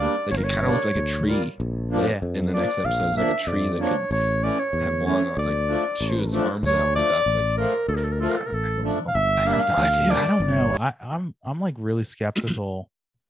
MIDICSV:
0, 0, Header, 1, 4, 480
1, 0, Start_track
1, 0, Key_signature, -1, "minor"
1, 0, Tempo, 630915
1, 231, Time_signature, 2, 2, 24, 8
1, 8194, End_track
2, 0, Start_track
2, 0, Title_t, "Clarinet"
2, 0, Program_c, 0, 71
2, 0, Note_on_c, 0, 74, 89
2, 217, Note_off_c, 0, 74, 0
2, 236, Note_on_c, 0, 73, 80
2, 282, Note_on_c, 0, 70, 68
2, 293, Note_off_c, 0, 73, 0
2, 335, Note_on_c, 0, 73, 94
2, 346, Note_off_c, 0, 70, 0
2, 954, Note_off_c, 0, 73, 0
2, 1929, Note_on_c, 0, 74, 89
2, 2169, Note_on_c, 0, 77, 109
2, 2181, Note_off_c, 0, 74, 0
2, 2407, Note_off_c, 0, 77, 0
2, 2411, Note_on_c, 0, 76, 91
2, 2601, Note_off_c, 0, 76, 0
2, 2601, Note_on_c, 0, 76, 72
2, 2645, Note_on_c, 0, 74, 94
2, 2656, Note_off_c, 0, 76, 0
2, 2839, Note_off_c, 0, 74, 0
2, 2839, Note_on_c, 0, 74, 63
2, 2898, Note_on_c, 0, 73, 93
2, 2909, Note_off_c, 0, 74, 0
2, 3130, Note_off_c, 0, 73, 0
2, 3134, Note_on_c, 0, 73, 97
2, 3373, Note_on_c, 0, 74, 91
2, 3384, Note_off_c, 0, 73, 0
2, 3494, Note_on_c, 0, 73, 88
2, 3506, Note_off_c, 0, 74, 0
2, 3844, Note_off_c, 0, 73, 0
2, 3848, Note_on_c, 0, 73, 77
2, 4071, Note_off_c, 0, 73, 0
2, 4097, Note_on_c, 0, 74, 90
2, 4781, Note_off_c, 0, 74, 0
2, 5070, Note_on_c, 0, 73, 115
2, 5281, Note_off_c, 0, 73, 0
2, 5291, Note_on_c, 0, 74, 117
2, 5736, Note_off_c, 0, 74, 0
2, 5764, Note_on_c, 0, 70, 83
2, 5986, Note_off_c, 0, 70, 0
2, 5999, Note_on_c, 0, 69, 66
2, 6061, Note_on_c, 0, 70, 71
2, 6073, Note_off_c, 0, 69, 0
2, 6111, Note_on_c, 0, 69, 62
2, 6122, Note_off_c, 0, 70, 0
2, 6174, Note_on_c, 0, 70, 59
2, 6185, Note_off_c, 0, 69, 0
2, 6237, Note_on_c, 0, 69, 76
2, 6249, Note_off_c, 0, 70, 0
2, 6304, Note_on_c, 0, 70, 76
2, 6315, Note_off_c, 0, 69, 0
2, 6364, Note_on_c, 0, 69, 66
2, 6375, Note_off_c, 0, 70, 0
2, 6433, Note_on_c, 0, 70, 68
2, 6445, Note_off_c, 0, 69, 0
2, 6495, Note_on_c, 0, 69, 99
2, 6506, Note_off_c, 0, 70, 0
2, 6721, Note_off_c, 0, 69, 0
2, 6908, Note_on_c, 0, 77, 93
2, 6962, Note_on_c, 0, 76, 118
2, 6973, Note_off_c, 0, 77, 0
2, 7205, Note_on_c, 0, 77, 94
2, 7216, Note_off_c, 0, 76, 0
2, 7250, Note_on_c, 0, 76, 85
2, 7261, Note_off_c, 0, 77, 0
2, 7303, Note_on_c, 0, 77, 113
2, 7314, Note_off_c, 0, 76, 0
2, 7689, Note_on_c, 0, 74, 92
2, 7700, Note_off_c, 0, 77, 0
2, 7926, Note_on_c, 0, 73, 95
2, 7937, Note_off_c, 0, 74, 0
2, 8194, Note_off_c, 0, 73, 0
2, 8194, End_track
3, 0, Start_track
3, 0, Title_t, "Accordion"
3, 0, Program_c, 1, 21
3, 0, Note_on_c, 1, 55, 69
3, 0, Note_on_c, 1, 58, 53
3, 3, Note_on_c, 1, 62, 73
3, 112, Note_off_c, 1, 55, 0
3, 112, Note_off_c, 1, 58, 0
3, 117, Note_off_c, 1, 62, 0
3, 478, Note_on_c, 1, 55, 58
3, 484, Note_on_c, 1, 58, 55
3, 488, Note_on_c, 1, 62, 70
3, 596, Note_off_c, 1, 55, 0
3, 600, Note_off_c, 1, 58, 0
3, 601, Note_off_c, 1, 62, 0
3, 961, Note_on_c, 1, 55, 73
3, 967, Note_on_c, 1, 58, 72
3, 974, Note_on_c, 1, 65, 67
3, 1079, Note_off_c, 1, 55, 0
3, 1082, Note_off_c, 1, 58, 0
3, 1086, Note_off_c, 1, 65, 0
3, 1445, Note_on_c, 1, 53, 71
3, 1450, Note_on_c, 1, 58, 69
3, 1460, Note_on_c, 1, 62, 85
3, 1563, Note_off_c, 1, 53, 0
3, 1565, Note_off_c, 1, 58, 0
3, 1570, Note_off_c, 1, 62, 0
3, 1922, Note_on_c, 1, 53, 58
3, 1932, Note_on_c, 1, 58, 51
3, 1936, Note_on_c, 1, 62, 65
3, 2042, Note_off_c, 1, 53, 0
3, 2047, Note_off_c, 1, 58, 0
3, 2049, Note_off_c, 1, 62, 0
3, 2401, Note_on_c, 1, 53, 66
3, 2407, Note_on_c, 1, 58, 57
3, 2410, Note_on_c, 1, 62, 74
3, 2522, Note_off_c, 1, 53, 0
3, 2525, Note_off_c, 1, 58, 0
3, 2527, Note_off_c, 1, 62, 0
3, 2884, Note_on_c, 1, 53, 65
3, 2885, Note_on_c, 1, 58, 56
3, 2894, Note_on_c, 1, 62, 76
3, 3005, Note_off_c, 1, 53, 0
3, 3005, Note_off_c, 1, 58, 0
3, 3009, Note_off_c, 1, 62, 0
3, 3356, Note_on_c, 1, 52, 59
3, 3364, Note_on_c, 1, 57, 57
3, 3368, Note_on_c, 1, 61, 73
3, 3481, Note_off_c, 1, 52, 0
3, 3485, Note_off_c, 1, 57, 0
3, 3487, Note_off_c, 1, 61, 0
3, 3833, Note_on_c, 1, 52, 60
3, 3843, Note_on_c, 1, 57, 62
3, 3851, Note_on_c, 1, 61, 70
3, 3960, Note_off_c, 1, 52, 0
3, 3965, Note_off_c, 1, 57, 0
3, 3969, Note_off_c, 1, 61, 0
3, 4321, Note_on_c, 1, 53, 56
3, 4325, Note_on_c, 1, 57, 58
3, 4328, Note_on_c, 1, 62, 72
3, 4444, Note_off_c, 1, 53, 0
3, 4446, Note_off_c, 1, 57, 0
3, 4447, Note_off_c, 1, 62, 0
3, 4802, Note_on_c, 1, 53, 63
3, 4804, Note_on_c, 1, 57, 59
3, 4816, Note_on_c, 1, 62, 83
3, 4924, Note_off_c, 1, 53, 0
3, 4925, Note_off_c, 1, 57, 0
3, 4931, Note_off_c, 1, 62, 0
3, 5280, Note_on_c, 1, 53, 58
3, 5285, Note_on_c, 1, 57, 63
3, 5290, Note_on_c, 1, 62, 69
3, 5402, Note_off_c, 1, 53, 0
3, 5405, Note_off_c, 1, 57, 0
3, 5407, Note_off_c, 1, 62, 0
3, 5759, Note_on_c, 1, 53, 64
3, 5764, Note_on_c, 1, 57, 60
3, 5774, Note_on_c, 1, 65, 71
3, 5881, Note_off_c, 1, 53, 0
3, 5883, Note_off_c, 1, 57, 0
3, 5888, Note_off_c, 1, 65, 0
3, 6230, Note_on_c, 1, 53, 62
3, 6235, Note_on_c, 1, 57, 63
3, 6246, Note_on_c, 1, 65, 69
3, 6355, Note_off_c, 1, 53, 0
3, 6358, Note_off_c, 1, 57, 0
3, 6363, Note_off_c, 1, 65, 0
3, 6708, Note_on_c, 1, 53, 64
3, 6716, Note_on_c, 1, 57, 60
3, 6720, Note_on_c, 1, 62, 64
3, 6832, Note_off_c, 1, 53, 0
3, 6837, Note_off_c, 1, 57, 0
3, 6838, Note_off_c, 1, 62, 0
3, 7181, Note_on_c, 1, 55, 64
3, 7187, Note_on_c, 1, 58, 64
3, 7193, Note_on_c, 1, 62, 79
3, 7307, Note_off_c, 1, 55, 0
3, 7310, Note_off_c, 1, 58, 0
3, 7313, Note_off_c, 1, 62, 0
3, 7661, Note_on_c, 1, 55, 58
3, 7665, Note_on_c, 1, 58, 63
3, 7669, Note_on_c, 1, 62, 71
3, 7785, Note_off_c, 1, 55, 0
3, 7787, Note_off_c, 1, 58, 0
3, 7789, Note_off_c, 1, 62, 0
3, 8144, Note_on_c, 1, 55, 63
3, 8149, Note_on_c, 1, 58, 55
3, 8157, Note_on_c, 1, 64, 67
3, 8194, Note_off_c, 1, 55, 0
3, 8194, Note_off_c, 1, 58, 0
3, 8194, Note_off_c, 1, 64, 0
3, 8194, End_track
4, 0, Start_track
4, 0, Title_t, "Fretless electric bass"
4, 0, Program_c, 2, 35
4, 247, Note_on_c, 2, 31, 98
4, 532, Note_off_c, 2, 31, 0
4, 726, Note_on_c, 2, 38, 74
4, 1013, Note_off_c, 2, 38, 0
4, 1216, Note_on_c, 2, 34, 94
4, 1500, Note_off_c, 2, 34, 0
4, 1690, Note_on_c, 2, 41, 81
4, 1976, Note_off_c, 2, 41, 0
4, 2165, Note_on_c, 2, 34, 100
4, 2453, Note_off_c, 2, 34, 0
4, 2640, Note_on_c, 2, 41, 76
4, 2930, Note_off_c, 2, 41, 0
4, 3125, Note_on_c, 2, 33, 106
4, 3413, Note_off_c, 2, 33, 0
4, 3598, Note_on_c, 2, 40, 81
4, 3889, Note_off_c, 2, 40, 0
4, 4085, Note_on_c, 2, 38, 88
4, 4373, Note_off_c, 2, 38, 0
4, 4569, Note_on_c, 2, 33, 82
4, 4856, Note_off_c, 2, 33, 0
4, 5044, Note_on_c, 2, 38, 108
4, 5332, Note_off_c, 2, 38, 0
4, 5524, Note_on_c, 2, 33, 79
4, 5811, Note_off_c, 2, 33, 0
4, 5998, Note_on_c, 2, 38, 108
4, 6286, Note_off_c, 2, 38, 0
4, 6485, Note_on_c, 2, 33, 66
4, 6770, Note_off_c, 2, 33, 0
4, 6962, Note_on_c, 2, 31, 106
4, 7247, Note_off_c, 2, 31, 0
4, 7437, Note_on_c, 2, 38, 84
4, 7721, Note_off_c, 2, 38, 0
4, 7913, Note_on_c, 2, 31, 100
4, 8194, Note_off_c, 2, 31, 0
4, 8194, End_track
0, 0, End_of_file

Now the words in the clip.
like it kind of looked like a tree that Yeah. in the next episode is like a tree that could have long uh, like shoot its arms out and stuff like i don't, I don't know i have no idea I don't know. I, I'm I'm like really skeptical